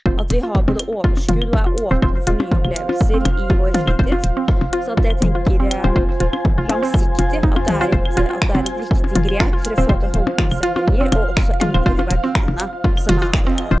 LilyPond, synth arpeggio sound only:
\new Staff \with { instrumentName = "Synth arpeggio sound" } { \time 4/4 \key f \minor \tempo 4 = 122 f'16 r8 f'16 r16 c'16 r8 f'16 r16 f'16 r8 f'16 r16 c'16 | r8 f'16 r16 f'16 r8 f'16 r16 c'16 r8 f'16 r16 f'16 r16 | r16 f'16 r16 c'16 r8 f'16 r16 f'16 r8 f'16 r16 c'16 r8 | f'16 r16 f'16 r8 f'16 r16 c'16 r8 f'16 r16 ees'16 f'16 r16 f'16 |
f'16 r16 f'16 f'16 r16 c'16 r4 f'16 r16 f'16 f'16 r16 c'16 | r4 f'16 r16 f'16 f'16 r16 c'16 r4 f'16 r16 | f'16 f'16 r16 c'16 r4 f'16 r16 f'16 f'16 r16 c'16 r8 | }